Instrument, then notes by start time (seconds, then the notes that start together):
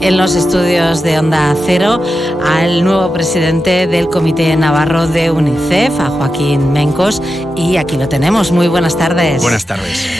french horn
Already playing: D3 F3 D4 F4
0.55 G4
1.01 D3 F3 A3 A4
1.93 B4
2.38 A3 C5
2.84 B4
3.79 D3 E3 B3 G#4
4.28 E4
5.24 D3 B3 D4
6.23 F4
6.74 C3 E3 C4 G4
7.77 A4
8.29 D3 F3 A3 B4
9.37 A4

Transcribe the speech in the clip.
en los estudios de Onda Cero al nuevo presidente del Comité Navarro de UNICEF, a Joaquín Mencos, y aquí lo tenemos. Muy buenas tardes. Buenas tardes.